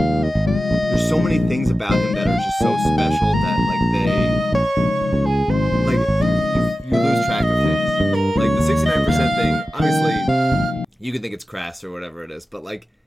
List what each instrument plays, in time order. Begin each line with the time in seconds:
Already playing: reed electric piano C3 F3 G3 G#3 F4
0.00 fretless electric bass D#2, soprano saxophone F5
0.23 soprano saxophone D#5
0.35 fretless electric bass G#1
0.46 reed electric piano C3 F3 G3 G#3 F4, soprano saxophone D#5
0.59 muted fretless electric bass stroke
0.71 fretless electric bass A#1
0.83 muted fretless electric bass stroke
0.94 fretless electric bass A#1
1.18 reed electric piano C3 F3 G3 G#3 D#4
1.30 fretless electric bass A#1
1.66 fretless electric bass A#1
1.89 fretless electric bass A#1, reed electric piano C3 F3 G3 G#3 D#4, soprano saxophone C5
2.14 soprano saxophone D#5, muted fretless electric bass stroke
2.25 fretless electric bass A#1, soprano saxophone F5
2.39 soprano saxophone G5
2.49 muted fretless electric bass stroke
2.61 fretless electric bass A#2, reed electric piano C3 F3 G3 G#3 D#4, soprano saxophone G#5
2.85 fretless electric bass D#2
2.98 soprano saxophone G5
3.10 soprano saxophone G#5
3.22 fretless electric bass G#1
3.33 reed electric piano C3 F3 G3 G#3 A#3, soprano saxophone A#5
3.46 muted fretless electric bass stroke
3.58 fretless electric bass A#1
3.69 muted fretless electric bass stroke
3.81 fretless electric bass A#1
4.05 reed electric piano C3 F3 G3 G#3 D#4, soprano saxophone D#5, flute D#6
4.18 fretless electric bass A#1
4.52 fretless electric bass A#1, soprano saxophone C#5, flute C#6
4.77 fretless electric bass A#1, reed electric piano C3 C#3 F3 G#3 D#4
5.01 muted fretless electric bass stroke
5.13 fretless electric bass C#2
5.26 soprano saxophone G#4, flute G#5
5.48 fretless electric bass G#1, reed electric piano C#3 F3 G#3 C4 D#4, soprano saxophone C5, flute C6
5.72 fretless electric bass A#1
5.97 soprano saxophone C#5, flute C#6
6.08 fretless electric bass G#1
6.20 fretless electric bass A#1, reed electric piano C#3 F3 G#3 C4 D#4, soprano saxophone D#5, flute D#6
6.44 muted fretless electric bass stroke
6.55 fretless electric bass A#1
6.80 muted fretless electric bass stroke
6.92 fretless electric bass A#2, reed electric piano C#3 F3 G#3 C4 F4, soprano saxophone F5, flute F6
7.28 muted fretless electric bass stroke
7.40 fretless electric bass A#1, soprano saxophone D#5, flute D#6
7.64 fretless electric bass D#2, reed electric piano C#3 F3 G3 A#3 D#4
7.88 muted fretless electric bass stroke
8.00 fretless electric bass G2
8.14 soprano saxophone A#4, flute A#5
8.36 fretless electric bass C#2, reed electric piano C#3 F3 G3 A#3 D#4, soprano saxophone C#5, flute C#6
8.59 fretless electric bass D#2
8.86 soprano saxophone D#5, flute D#6
8.95 fretless electric bass C#2
9.07 fretless electric bass D#2, reed electric piano C#3 F3 G3 A#3 D#4, soprano saxophone F5, flute F6
9.32 muted fretless electric bass stroke
9.44 fretless electric bass D#2
9.68 muted fretless electric bass stroke
9.79 reed electric piano C#3 F3 G3 A#3 C#4, fretless electric bass D#3, soprano saxophone G5, flute G6
10.16 muted fretless electric bass stroke
10.28 fretless electric bass C3, soprano saxophone F5, flute F6
10.51 fretless electric bass G#1, reed electric piano C3 F3 F#3 A#3 D#4
10.76 muted fretless electric bass stroke